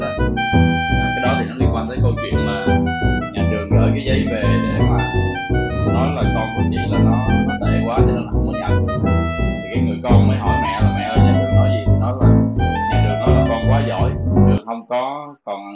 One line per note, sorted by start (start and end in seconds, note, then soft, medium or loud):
0.01 0.17 D#5 medium
0.17 0.33 B1 soft
0.17 0.33 B2 soft
0.17 0.33 D#3 soft
0.17 0.33 A3 soft
0.17 0.33 B3 soft
0.17 0.33 F#4 soft
0.17 0.27 B4 medium
0.37 1.40 G5 medium
0.53 0.68 E2 medium
0.53 0.69 E3 medium
0.53 0.68 G3 soft
0.53 0.69 B3 soft
0.53 0.69 G4 medium
0.89 1.04 B1 soft
0.89 1.05 B1 soft
0.89 1.05 B2 soft
0.89 1.04 E3 soft
0.89 1.05 G3 soft
0.89 1.05 B3 soft
0.89 1.05 G4 soft
1.24 1.40 E2 soft
1.24 1.40 E3 soft
1.24 1.40 G3 soft
1.24 1.40 B3 soft
1.24 1.40 G4 soft
1.60 1.76 D2 medium
1.60 1.76 D3 medium
1.60 1.76 F#3 soft
1.60 1.76 A3 soft
1.60 1.76 F#4 medium
1.96 2.12 A1 soft
1.96 2.12 A2 soft
1.96 2.12 D3 soft
1.96 2.12 F#3 soft
1.96 2.12 A3 soft
1.96 2.12 F#4 soft
2.17 2.24 D5 medium
2.31 2.47 D2 soft
2.31 2.47 D3 soft
2.31 2.47 F#3 soft
2.31 2.47 A3 soft
2.31 2.47 F#4 soft
2.31 2.70 B4 soft
2.66 2.82 E2 medium
2.66 2.82 E3 medium
2.66 2.81 G3 soft
2.66 2.82 B3 medium
2.66 2.82 G4 medium
2.66 2.76 G5 medium
2.86 3.18 F#5 medium
3.01 3.17 B1 soft
3.01 3.17 B2 soft
3.01 3.16 E3 soft
3.01 3.16 G3 soft
3.01 3.17 B3 soft
3.01 3.17 G4 soft
3.21 3.29 E5 medium
3.36 3.51 E2 soft
3.36 3.52 E2 soft
3.36 3.51 E3 soft
3.36 3.52 G3 soft
3.36 3.52 B3 soft
3.36 3.52 G4 soft
3.36 3.63 D5 medium
3.70 3.86 A1 medium
3.70 3.87 A1 medium
3.70 3.86 A2 medium
3.70 3.86 E3 medium
3.70 3.86 A3 medium
3.70 3.86 C4 medium
3.70 3.86 A4 medium
4.06 4.22 E1 soft
4.06 4.22 E2 soft
4.06 4.22 E3 soft
4.06 4.22 A3 soft
4.06 4.22 C4 soft
4.06 4.22 A4 soft
4.27 4.34 E5 medium
4.42 4.57 A1 soft
4.42 4.58 A1 soft
4.42 4.57 A2 soft
4.42 4.58 E3 soft
4.42 4.57 A3 soft
4.42 4.58 C4 soft
4.42 4.58 A4 soft
4.42 4.76 C5 medium
4.60 4.78 A1 soft
4.65 4.70 G#1 soft
4.70 4.74 A1 soft
4.70 4.78 A#1 medium
4.78 4.93 B1 medium
4.78 4.94 B1 medium
4.78 4.94 B2 medium
4.78 4.94 D#3 medium
4.78 4.94 F#3 medium
4.78 4.94 B3 soft
4.78 4.94 F#4 medium
4.78 4.88 B5 medium
4.98 5.34 A5 medium
5.14 5.29 F#1 soft
5.14 5.29 F#2 soft
5.14 5.29 D#3 soft
5.14 5.29 F#3 soft
5.14 5.29 B3 soft
5.14 5.30 F#4 soft
5.35 5.50 G5 medium
5.49 5.65 B1 soft
5.49 5.65 B2 soft
5.49 5.65 D#3 soft
5.49 5.65 F#3 soft
5.49 5.65 B3 soft
5.49 5.65 F#4 soft
5.54 5.69 F#5 medium
5.68 5.77 C#2 soft
5.68 5.85 D2 soft
5.68 5.87 D#5 medium
5.76 5.81 D2 soft
5.76 5.85 D#2 soft
5.86 6.01 E2 medium
5.86 6.01 E3 medium
5.86 6.01 G3 soft
5.86 6.01 B3 soft
5.86 6.01 G4 medium
5.86 6.05 E5 medium
6.06 6.14 F#5 medium
6.21 6.36 B1 soft
6.21 6.36 B2 soft
6.21 6.36 E3 soft
6.21 6.36 G3 soft
6.21 6.36 B3 soft
6.21 6.36 G4 soft
6.21 6.59 G5 medium
6.57 6.72 E2 soft
6.57 6.72 E3 soft
6.57 6.72 G3 soft
6.57 6.72 B3 soft
6.57 6.72 G4 soft
6.57 6.67 A5 medium
6.75 6.92 G1 soft
6.75 6.84 G5 medium
6.79 6.83 F#1 soft
6.79 6.88 G1 soft
6.89 6.93 G#1 soft
6.89 7.07 A1 medium
6.89 7.07 A2 medium
6.89 7.07 E3 medium
6.89 7.07 A3 soft
6.89 7.07 C4 soft
6.93 7.07 A4 medium
6.93 7.01 B5 medium
7.12 7.29 A5 medium
7.27 7.42 E1 soft
7.27 7.42 E2 soft
7.27 7.42 E3 soft
7.27 7.42 A3 soft
7.27 7.42 C4 soft
7.27 7.42 A4 soft
7.27 7.45 G5 medium
7.49 7.56 F#5 medium
7.62 7.77 A1 soft
7.62 7.77 A1 medium
7.62 7.77 A2 soft
7.62 7.77 E3 soft
7.62 7.77 A3 soft
7.62 7.77 C4 soft
7.62 7.77 A4 soft
7.62 7.88 E5 medium
7.97 8.12 B1 medium
7.97 8.12 B2 medium
7.97 8.12 E3 medium
7.97 8.12 A3 medium
7.97 8.12 B3 medium
7.97 8.12 F#4 medium
8.33 8.48 B1 medium
8.33 8.48 B1 soft
8.33 8.48 B2 soft
8.33 8.48 D#3 soft
8.33 8.48 A3 soft
8.33 8.48 B3 soft
8.33 8.48 F#4 soft
8.53 8.61 D#5 medium
8.67 8.83 F#1 soft
8.67 8.83 F#2 soft
8.67 8.83 D#3 soft
8.67 8.83 A3 soft
8.67 8.83 B3 soft
8.67 8.83 F#4 soft
8.67 8.77 B4 medium
8.86 9.03 D2 soft
8.86 8.95 D#5 medium
8.91 8.95 C#2 soft
8.95 8.99 D2 soft
9.00 9.04 D#2 medium
9.00 9.18 E2 medium
9.00 9.18 E3 medium
9.00 9.18 G3 soft
9.00 9.18 B3 soft
9.04 9.19 E2 medium
9.04 9.19 G4 medium
9.04 9.72 E5 medium
9.39 9.54 B1 soft
9.39 9.54 B2 soft
9.39 9.54 E3 soft
9.39 9.54 G3 soft
9.39 9.54 B3 soft
9.39 9.54 G4 soft
9.74 9.90 E2 soft
9.74 9.90 E3 soft
9.74 9.90 G3 soft
9.74 9.90 B3 soft
9.74 9.90 G4 soft
10.09 10.25 G1 medium
10.09 10.25 G2 medium
10.09 10.25 D3 medium
10.09 10.25 A3 medium
10.09 10.26 B3 medium
10.09 10.25 G4 medium
10.45 10.61 D2 medium
10.45 10.61 D2 soft
10.45 10.61 D3 soft
10.45 10.66 A5 medium
10.65 10.80 B5 medium
10.80 10.96 G1 medium
10.80 10.96 G1 soft
10.80 10.96 G2 soft
10.80 10.99 G5 medium
10.98 11.35 F#5 medium
11.15 11.31 G1 medium
11.15 11.32 G1 medium
11.15 11.31 G2 medium
11.15 11.31 E3 medium
11.15 11.31 G3 medium
11.15 11.31 C4 medium
11.15 11.31 G4 medium
11.34 11.87 E5 medium
11.50 11.66 G1 soft
11.50 11.67 G1 medium
11.50 11.66 G2 soft
11.86 12.01 G1 medium
11.86 12.02 G1 medium
11.86 12.01 G2 soft
12.21 12.36 A1 medium
12.21 12.36 A2 medium
12.21 12.36 E3 medium
12.21 12.36 A3 medium
12.21 12.36 C4 medium
12.21 12.37 A4 medium
12.56 12.71 E1 soft
12.56 12.72 E1 medium
12.56 12.71 E2 soft
12.56 12.77 G5 medium
12.75 12.94 A5 medium
12.92 13.07 A1 medium
12.92 13.07 A2 soft
12.92 13.03 F#5 medium
13.03 13.11 F#5 medium
13.10 13.47 E5 medium
13.26 13.42 D2 medium
13.26 13.42 D3 medium
13.26 13.42 A3 medium
13.26 13.42 C4 medium
13.26 13.42 F#4 medium
13.46 13.99 D5 medium
13.63 13.78 A1 soft
13.63 13.78 A1 medium
13.63 13.78 A2 soft
13.99 14.14 D2 soft
13.99 14.14 D2 medium
13.99 14.14 D3 soft
14.16 14.34 F1 soft
14.22 14.26 E2 soft
14.22 14.30 F2 soft
14.31 14.49 G1 medium
14.31 14.35 F#2 medium
14.36 14.50 G1 medium
14.36 14.50 G2 medium
14.36 14.50 D3 medium
14.36 14.50 G3 medium
14.36 14.50 B3 medium
14.36 14.50 F#4 medium